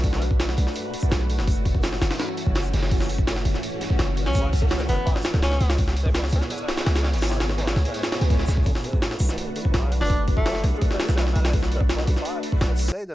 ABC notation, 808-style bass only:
X:1
M:4/4
L:1/16
Q:1/4=167
K:Bdor
V:1 name="808-style bass" clef=bass
B,,,6 B,,, z4 z B,,,3 F,,,- | F,,,6 F,,, z4 F,,,3 F,,,2- | F,,,6 F,,, z4 z F,,,3 C,,- | C,,6 F,,, z4 C,,3 C,,2- |
C,,6 C,, z4 z C,,3 G,,,- | G,,,6 C,, z4 C,,3 C,,2 | z6 B,,, z4 z B,,,3 F,,,- | F,,,6 B,,, z4 B,,,3 B,,,2- |
B,,,6 B,,, z4 z B,,,3 F,,, |]